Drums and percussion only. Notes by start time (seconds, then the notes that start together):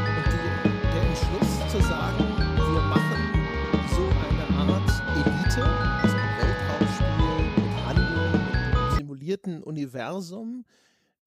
0.07 crash
0.25 kick, crash
0.45 crash
0.55 snare
0.65 snare, crash
0.84 kick, crash
1.03 kick, crash
1.14 snare
1.22 kick, crash
1.42 snare, crash
1.61 crash
1.80 kick, crash
2.00 crash
2.10 snare
2.19 snare, crash
2.38 kick, crash
2.57 kick, crash
2.67 snare
2.77 kick, crash
2.95 snare, crash
3.15 crash
3.34 kick, crash
3.54 crash
3.63 snare
3.73 snare, crash
3.92 kick, crash
4.11 kick, crash
4.22 snare
4.31 kick, crash
4.50 high tom
4.69 snare
4.88 kick, splash, crash
5.08 crash
5.18 snare
5.26 snare, crash
5.46 kick, crash
5.65 kick, crash
5.75 snare
5.85 kick, crash
6.04 snare, crash
6.23 crash
6.42 kick, crash
6.62 crash
6.72 snare
6.81 snare, crash
7.00 kick, crash
7.19 kick, crash
7.29 snare
7.39 kick, crash
7.57 snare, crash
7.77 crash
7.96 kick, crash
8.16 crash
8.26 snare
8.34 snare, crash
8.53 kick, crash
8.72 kick, crash
8.82 snare
8.93 kick, crash